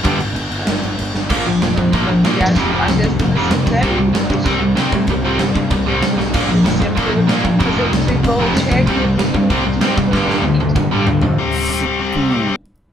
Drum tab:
CC |xxxxxxx-|x-x-x-x-|x-x-x-x-|x-x-x-x-|
SD |----o--o|--o---o-|--o---o-|--o---o-|
T1 |--------|--------|--------|--------|
T2 |--------|--------|--------|--------|
FT |--------|--------|--------|--------|
BD |o-------|o--oo--o|o--oo--o|o--oo--o|

CC |x-x-x-x-|x-x-x-x-|x-x-x-x-|x-x-x-x-|
SD |--o---oo|--o---o-|--o---o-|--o---o-|
T1 |--------|--------|--------|--------|
T2 |--------|--------|--------|--------|
FT |--------|--------|--------|--------|
BD |o--oo---|o--oo--o|o--oo--o|o--oo--o|

CC |--------|--------|
SD |oo------|--------|
T1 |---o----|--------|
T2 |----o---|--------|
FT |------oo|--------|
BD |o---o---|--------|